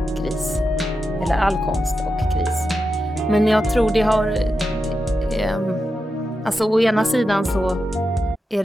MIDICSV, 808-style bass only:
0, 0, Header, 1, 2, 480
1, 0, Start_track
1, 0, Tempo, 952381
1, 1837, Time_signature, 4, 2, 24, 8
1, 4212, End_track
2, 0, Start_track
2, 0, Title_t, "808-style bass"
2, 0, Program_c, 0, 38
2, 0, Note_on_c, 0, 27, 111
2, 263, Note_off_c, 0, 27, 0
2, 278, Note_on_c, 0, 27, 101
2, 623, Note_off_c, 0, 27, 0
2, 638, Note_on_c, 0, 27, 111
2, 868, Note_off_c, 0, 27, 0
2, 878, Note_on_c, 0, 27, 110
2, 1108, Note_off_c, 0, 27, 0
2, 1117, Note_on_c, 0, 39, 108
2, 1817, Note_off_c, 0, 39, 0
2, 1838, Note_on_c, 0, 27, 107
2, 2183, Note_off_c, 0, 27, 0
2, 2198, Note_on_c, 0, 27, 107
2, 2543, Note_off_c, 0, 27, 0
2, 2557, Note_on_c, 0, 27, 105
2, 2788, Note_off_c, 0, 27, 0
2, 3757, Note_on_c, 0, 30, 104
2, 3998, Note_on_c, 0, 42, 100
2, 4005, Note_off_c, 0, 30, 0
2, 4111, Note_off_c, 0, 42, 0
2, 4117, Note_on_c, 0, 37, 105
2, 4212, Note_off_c, 0, 37, 0
2, 4212, End_track
0, 0, End_of_file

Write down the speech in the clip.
kris. Eller all konst och kris. Men jag tror det har... Ehm, alltså å ena sidan så är